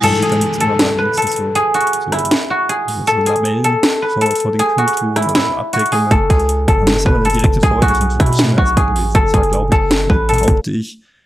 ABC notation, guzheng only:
X:1
M:4/4
L:1/8
Q:1/4=158
K:F#m
V:1 name="Guzheng"
A G2 A2 B A2 | G F2 E2 F G2 | A G2 A2 B A2 | G F2 E E2 F G |
A G2 A2 B A2 | G F2 E2 F G2 | A G2 A2 B A2 |]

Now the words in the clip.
Man sieht dann jetzt immer mal wenigstens so, so, so Labellen vor, vor den Kühltruhen oder so Abdeckungen. Ähm, das ist aber eine direkte Folge von Fukushima erstmal gewesen. Das war, glaube ich, also behaupte ich,